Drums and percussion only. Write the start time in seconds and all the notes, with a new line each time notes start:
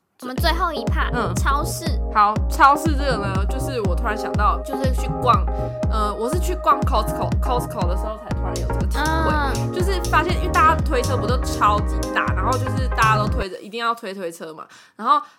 0.38 kick
0.63 tambourine
0.76 tambourine
0.87 kick
1.12 tambourine, high conga
1.26 tambourine, low conga
1.37 kick, tambourine
1.62 tambourine, low conga
1.76 tambourine
1.86 kick
2.11 tambourine
2.26 tambourine
2.36 kick
2.61 tambourine
2.75 tambourine
2.86 kick
3.10 tambourine, high conga
3.24 tambourine, low conga
3.35 kick
3.60 tambourine, low conga
3.73 tambourine
3.85 kick
4.10 tambourine
4.23 tambourine
4.34 kick
4.59 tambourine
4.73 tambourine
4.84 kick
5.08 tambourine, high conga
5.22 tambourine, low conga
5.34 kick
5.58 tambourine, low conga
5.72 tambourine
5.83 kick
6.08 tambourine
6.23 tambourine
6.33 kick
6.57 tambourine
6.71 tambourine
6.82 kick
7.07 tambourine, high conga
7.21 tambourine, low conga
7.32 kick
7.56 tambourine, high conga, low conga
7.71 tambourine
7.81 kick
8.07 tambourine
8.20 tambourine
8.31 kick
8.56 open hi-hat, tambourine
8.70 tambourine
8.81 kick
9.05 open hi-hat, tambourine, high conga
9.20 tambourine, low conga
9.30 kick
9.55 open hi-hat, tambourine, low conga
9.69 tambourine
9.79 kick, tambourine
10.04 open hi-hat, tambourine
10.20 tambourine
10.29 kick
10.54 open hi-hat, tambourine
10.68 tambourine
10.79 kick
11.03 open hi-hat, tambourine, high conga
11.18 tambourine, low conga
11.28 kick, tambourine
11.53 open hi-hat, tambourine, low conga
11.67 tambourine
11.78 kick
12.03 open hi-hat, tambourine
12.17 tambourine
12.28 kick
12.53 open hi-hat, tambourine
12.67 tambourine
12.77 kick
13.02 open hi-hat, tambourine, high conga
13.16 tambourine, low conga
13.27 kick, tambourine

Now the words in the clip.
我们最后一趴，嗯，超市。好，超市这个呢，就是我突然想到，就是去逛，呃，我是去逛 Costco，Costco 的时候才突然有这个体会，就是发现，因为大家推车不都超级大，然后就是大家都推着，一定要推推车嘛，然后